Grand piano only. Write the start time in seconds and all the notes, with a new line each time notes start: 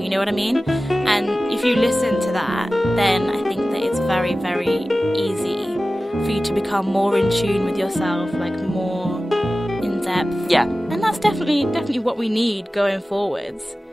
Already playing: G#3 A3 C4 F#4
0.29 G#3 A3 C4 F#4
0.67 C#2
1.02 B3 C#4 E4
1.39 B3 C#4 E4
1.74 F2 A3
2.10 F#3 A3 D#4 F4
2.47 F#3 A3 D#4 F4
2.84 A#1
3.20 G#3 A#3 C4 C#4
3.55 G#3 A#3 C4 C#4
3.92 D#2
4.29 G3 C4 C#4 D#4 F4
4.65 G3 C4 C#4 D#4 F4
5.02 G#2
5.38 G#3 C4 F4
5.75 G#3 C4 F4
6.13 D#2
6.49 G#3 C4 F4
6.86 G#3 C4 F4
7.22 A#1
7.59 G#3 A#3 C4 C#4
7.95 F3 G#3 C#4 D#4
8.33 F2
8.68 F3 G3 A3 D#4
9.05 F3 G#3 C#4 D#4
9.43 A#1
9.78 G#3 A#3 C4 C#4
10.15 F3 G#3 C#4 D#4
10.53 F2 A3
10.88 F3 G3 A3 D#4
11.24 F3 G#3 C#4 D#4
11.61 G#2 G#3 A#3 C4 F4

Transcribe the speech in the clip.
You know what I mean? And if you listen to that, then I think that it's very, very easy for you to become more in tune with yourself, like more in depth. yeah, And that's definitely definitely what we need going forwards.